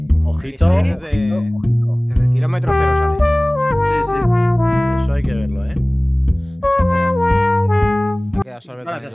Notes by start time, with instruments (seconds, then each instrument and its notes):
0.10 upright bass D#2
0.45 muted upright bass stroke
0.61 upright bass F2
0.97 muted upright bass stroke
1.12 upright bass G#2
1.64 upright bass A#2
2.16 upright bass B2
2.67 upright bass D#2, muted trumpet G4
3.19 upright bass D2, muted trumpet D5
3.56 muted trumpet C5
3.70 upright bass G1, muted trumpet A#4
4.07 muted trumpet G4
4.22 upright bass A#1, muted trumpet F4
4.58 muted trumpet E4
4.73 upright bass C2
5.24 upright bass C#2
5.76 upright bass C2
6.28 upright bass E2
6.63 muted trumpet C#5, muted upright bass stroke
6.79 upright bass F2, muted trumpet C5
7.16 muted trumpet A#4
7.30 upright bass G2
7.68 muted trumpet G#4
7.82 upright bass G#2
8.33 upright bass G2, muted trumpet G4